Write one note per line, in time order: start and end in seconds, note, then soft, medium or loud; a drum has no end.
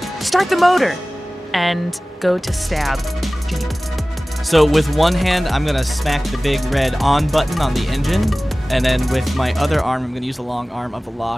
0.00 0.96 F#1 medium
0.00 0.95 C#3 medium
0.00 0.56 D#3 medium
0.00 0.56 A3 medium
0.00 0.95 A3 medium
0.00 0.38 B3 medium
0.00 0.57 B3 medium
0.00 0.92 B3 medium
0.00 0.57 C#4 medium
0.00 0.38 F#4 medium
0.00 0.38 A4 medium
0.00 0.38 C#5 medium
0.00 0.38 D#5 medium
0.00 0.92 D#5 medium
0.00 0.58 G#5 medium
0.00 0.17 G#5 medium
0.00 0.38 B5 medium
0.00 snare medium
0.00 closed hi-hat soft
0.00 riser medium
0.07 closed hi-hat medium
0.21 kick loud
0.21 snare medium
0.21 closed hi-hat medium
0.40 0.96 B3 medium
0.40 0.96 F#4 medium
0.40 0.96 A4 medium
0.40 0.96 C#5 medium
0.40 0.96 D#5 medium
0.40 0.96 A5 medium
0.40 snare medium
0.40 closed hi-hat medium
0.49 0.72 D#5 loud
0.49 closed hi-hat medium
0.58 0.75 D#3 loud
0.58 0.75 A3 medium
0.58 0.75 B3 medium
0.58 0.76 C#4 medium
0.58 0.76 B4 loud
0.58 kick loud
0.58 snare medium
0.58 closed hi-hat medium
0.77 0.93 D#3 loud
0.77 0.94 A3 medium
0.77 0.94 B3 medium
0.77 0.95 C#4 medium
0.77 0.95 G#4 loud
0.77 0.93 G#5 medium
0.77 snare medium
0.77 closed hi-hat medium
0.77 high woodblock medium
0.94 1.88 D#3 medium
0.94 1.88 A3 medium
0.94 1.89 B3 medium
0.94 1.89 C#4 medium
0.94 1.90 G#4 medium
2.28 high tom medium
2.38 mid tom medium
2.47 3.05 E1 loud
2.47 5.46 B2 medium
2.47 5.46 E3 medium
2.47 2.60 E4 loud
2.47 5.46 E4 medium
2.47 2.60 B4 medium
2.47 2.60 D#5 medium
2.47 2.63 D#5 loud
2.47 8.28 D#5 medium
2.47 2.60 F#5 medium
2.47 2.60 G#5 loud
2.47 kick loud
2.47 closed hi-hat medium
2.47 crash loud
2.47 sub drop medium
2.66 closed hi-hat medium
2.76 closed hi-hat medium
2.81 closed hi-hat medium
2.85 3.40 E4 medium
2.85 3.40 B4 medium
2.85 3.40 D#5 medium
2.85 3.40 F#5 medium
2.85 3.40 C#6 medium
2.85 closed hi-hat medium
2.95 closed hi-hat medium
2.99 closed hi-hat medium
3.04 4.45 B1 medium
3.04 3.19 D#5 medium
3.04 closed hi-hat soft
3.07 closed hi-hat medium
3.10 closed hi-hat medium
3.23 snare loud
3.23 closed hi-hat medium
3.33 high woodblock medium
3.42 4.34 E4 medium
3.42 4.34 B4 medium
3.42 4.34 D#5 medium
3.42 4.34 F#5 medium
3.42 4.34 B5 medium
3.42 closed hi-hat medium
3.51 3.74 B4 loud
3.51 snare soft
3.51 closed hi-hat medium
3.56 closed hi-hat medium
3.61 closed hi-hat medium
3.70 kick loud
3.70 closed hi-hat medium
3.75 closed hi-hat medium
3.79 4.00 D#5 loud
3.79 closed hi-hat medium
3.83 closed hi-hat medium
3.86 closed hi-hat medium
3.98 4.13 E5 loud
3.98 kick loud
3.98 closed hi-hat medium
4.17 kick medium
4.17 closed hi-hat medium
4.27 closed hi-hat medium
4.32 closed hi-hat medium
4.36 4.91 E4 medium
4.36 4.91 B4 medium
4.36 4.91 D#5 medium
4.36 4.91 F#5 medium
4.36 4.91 G#5 medium
4.36 closed hi-hat medium
4.46 closed hi-hat medium
4.50 closed hi-hat medium
4.55 5.10 B1 medium
4.55 4.70 E5 medium
4.55 closed hi-hat medium
4.55 high woodblock medium
4.58 closed hi-hat medium
4.61 closed hi-hat medium
4.74 snare loud
4.74 closed hi-hat medium
4.93 5.47 E4 medium
4.93 5.47 B4 medium
4.93 5.47 D#5 medium
4.93 5.47 F#5 medium
4.93 5.47 G#5 loud
4.93 closed hi-hat medium
5.02 5.25 C#5 loud
5.02 closed hi-hat medium
5.07 closed hi-hat medium
5.11 5.29 G#1 loud
5.11 closed hi-hat medium
5.21 kick loud
5.21 closed hi-hat medium
5.26 closed hi-hat medium
5.30 5.48 E1 loud
5.30 5.46 E5 loud
5.30 closed hi-hat soft
5.30 high woodblock medium
5.34 closed hi-hat medium
5.37 closed hi-hat medium
5.49 6.07 B1 loud
5.49 8.30 C#3 medium
5.49 8.29 A3 medium
5.49 5.62 B3 loud
5.49 9.83 B3 medium
5.49 5.62 A4 medium
5.49 5.62 D#5 medium
5.49 5.64 F#5 loud
5.49 kick loud
5.49 closed hi-hat medium
5.68 closed hi-hat medium
5.78 closed hi-hat soft
5.83 closed hi-hat medium
5.87 6.42 B3 medium
5.87 6.42 F#4 medium
5.87 6.42 A4 medium
5.87 6.42 C#5 medium
5.87 6.42 D#5 medium
5.87 6.42 B5 medium
5.87 closed hi-hat medium
5.97 closed hi-hat medium
6.01 closed hi-hat medium
6.06 7.46 F#1 medium
6.06 6.21 F#5 medium
6.06 closed hi-hat soft
6.09 closed hi-hat medium
6.12 closed hi-hat medium
6.25 snare loud
6.25 closed hi-hat medium
6.35 high woodblock medium
6.44 7.36 B3 medium
6.44 7.36 F#4 medium
6.44 7.36 A4 medium
6.44 7.36 C#5 medium
6.44 7.36 D#5 medium
6.44 7.36 A5 medium
6.44 closed hi-hat medium
6.53 6.76 D#5 medium
6.53 snare soft
6.53 closed hi-hat soft
6.58 closed hi-hat medium
6.63 closed hi-hat medium
6.72 kick loud
6.72 closed hi-hat medium
6.77 closed hi-hat medium
6.81 6.96 F#5 loud
6.81 closed hi-hat medium
6.85 closed hi-hat medium
6.88 closed hi-hat medium
7.00 7.15 G#5 loud
7.00 kick loud
7.00 closed hi-hat medium
7.19 kick medium
7.19 closed hi-hat medium
7.29 closed hi-hat soft
7.33 closed hi-hat medium
7.38 7.93 B3 medium
7.38 7.93 F#4 medium
7.38 7.93 A4 medium
7.38 7.93 C#5 medium
7.38 7.93 D#5 medium
7.38 7.93 G#5 loud
7.38 closed hi-hat medium
7.48 closed hi-hat soft
7.52 closed hi-hat medium
7.57 8.12 F#1 medium
7.57 7.72 G#5 medium
7.57 closed hi-hat medium
7.57 high woodblock medium
7.60 closed hi-hat medium
7.63 closed hi-hat medium
7.76 snare loud
7.76 closed hi-hat medium
7.94 closed hi-hat medium
8.04 8.25 B3 medium
8.04 8.25 F#4 medium
8.04 8.25 A4 medium
8.04 8.25 C#5 medium
8.04 8.27 D#5 loud
8.04 8.25 D#5 medium
8.04 8.25 B5 medium
8.04 closed hi-hat soft
8.09 closed hi-hat medium
8.13 8.50 G#1 medium
8.13 closed hi-hat medium
8.23 kick loud
8.23 closed hi-hat soft
8.28 closed hi-hat medium
8.32 9.83 D#3 medium
8.32 9.83 F#3 medium
8.32 9.83 F#4 medium
8.32 8.47 C#5 loud
8.32 closed hi-hat soft
8.32 high woodblock medium
8.35 closed hi-hat medium
8.38 closed hi-hat medium
8.51 9.09 G#1 loud
8.51 8.64 G#3 medium
8.51 8.64 F#4 medium
8.51 8.64 B4 medium
8.51 8.64 D#5 medium
8.51 8.66 F#5 loud
8.51 8.64 G#5 loud
8.51 kick loud
8.51 closed hi-hat medium
8.70 closed hi-hat medium
8.80 closed hi-hat soft
8.84 closed hi-hat medium
8.89 9.43 G#3 medium
8.89 9.43 F#4 medium
8.89 9.43 B4 medium
8.89 9.43 D#5 medium
8.89 9.43 C#6 medium
8.89 closed hi-hat medium
8.99 closed hi-hat medium
9.03 closed hi-hat medium
9.08 9.83 D#2 medium
9.08 9.23 F#5 medium
9.08 closed hi-hat soft
9.11 closed hi-hat medium
9.14 closed hi-hat medium
9.27 snare loud
9.27 closed hi-hat medium
9.36 high woodblock medium
9.45 9.83 G#3 medium
9.45 9.83 F#4 medium
9.45 9.83 B4 medium
9.45 9.83 D#5 medium
9.45 9.83 B5 medium
9.45 closed hi-hat medium
9.55 9.83 D#5 loud
9.55 snare soft
9.55 closed hi-hat soft
9.60 closed hi-hat medium
9.64 closed hi-hat medium
9.74 kick loud
9.74 closed hi-hat soft
9.79 closed hi-hat medium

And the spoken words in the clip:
start the motor! And go to stab Geneva. So with one hand, I'm gonna smack the big red on button on the engine, and then with my other arm, I'm gonna use the long arm of the law